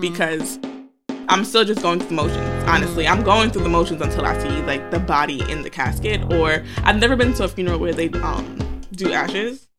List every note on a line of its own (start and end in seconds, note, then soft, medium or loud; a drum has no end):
0.40 snare medium
0.64 snare medium
1.09 snare medium
1.32 snare medium
1.77 snare medium
2.00 snare medium
2.21 2.82 F1 medium
2.21 2.86 F3 loud
2.21 2.86 G#3 loud
2.21 2.86 C4 loud
2.21 2.86 G#4 loud
2.21 kick loud
2.21 crash medium
2.46 closed hi-hat soft
2.67 2.84 F4 medium
2.67 2.85 G#4 medium
2.67 2.85 C5 loud
2.67 kick medium
2.67 open hi-hat soft
2.91 3.11 G1 medium
2.91 3.09 C3 medium
2.91 3.09 F3 medium
2.91 3.09 G#3 medium
2.91 3.09 F4 medium
2.91 closed hi-hat soft
3.13 3.53 G#1 medium
3.13 3.50 F3 medium
3.13 3.50 G#3 medium
3.13 3.50 C4 medium
3.13 3.50 G#4 loud
3.13 kick loud
3.13 cross-stick loud
3.13 closed hi-hat medium
3.37 closed hi-hat soft
3.58 3.79 G1 medium
3.58 3.95 C3 medium
3.58 3.95 F3 medium
3.58 3.95 G#3 medium
3.58 3.75 F4 medium
3.58 3.95 F4 medium
3.58 3.76 G#4 medium
3.58 3.76 C5 medium
3.58 kick medium
3.58 open hi-hat medium
3.82 closed hi-hat soft
4.02 4.44 G#1 medium
4.02 5.36 F3 loud
4.02 5.36 G#3 loud
4.02 5.36 C4 loud
4.02 5.36 G#4 loud
4.02 kick loud
4.02 cross-stick medium
4.02 closed hi-hat medium
4.28 closed hi-hat medium
4.49 4.70 G1 medium
4.49 4.67 F4 medium
4.49 4.67 G#4 medium
4.49 4.68 C5 medium
4.49 kick medium
4.49 open hi-hat soft
4.73 closed hi-hat medium
4.95 kick loud
4.95 cross-stick loud
4.95 closed hi-hat medium
5.18 closed hi-hat medium
5.40 5.57 F4 medium
5.40 5.58 G#4 medium
5.40 5.58 C5 loud
5.40 kick medium
5.40 open hi-hat medium
5.63 closed hi-hat soft
5.86 6.46 F1 medium
5.86 kick medium
5.86 closed hi-hat medium
6.10 closed hi-hat soft
6.31 6.49 F4 medium
6.31 6.49 G#4 loud
6.31 6.50 C5 medium
6.31 kick medium
6.31 open hi-hat soft
6.55 6.75 G1 medium
6.55 closed hi-hat soft
6.77 7.17 G#1 medium
6.77 kick loud
6.77 cross-stick medium
6.77 closed hi-hat medium
7.01 closed hi-hat soft
7.22 7.43 G1 medium
7.22 7.40 F4 medium
7.22 7.40 G#4 medium
7.22 7.41 C5 medium
7.22 kick medium
7.22 open hi-hat medium
7.47 closed hi-hat soft
7.68 8.08 G#1 medium
7.68 kick loud
7.68 snare medium
7.68 closed hi-hat medium
7.92 snare soft
7.92 closed hi-hat medium
8.13 8.34 G1 medium
8.13 8.31 F4 medium
8.13 8.31 G#4 medium
8.13 8.32 C5 medium
8.13 open hi-hat soft
8.37 snare medium
8.37 closed hi-hat medium
8.59 kick loud
8.59 snare medium
8.59 closed hi-hat medium
8.83 closed hi-hat medium
9.04 9.22 F4 medium
9.04 9.22 G#4 medium
9.04 9.23 C5 medium
9.04 snare medium
9.04 open hi-hat medium
9.28 snare medium
9.28 closed hi-hat soft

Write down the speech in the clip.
because i'm still just going through the motions honestly i'm going through the motions until i see like the body in the casket or i've never been to a funeral where they um do ashes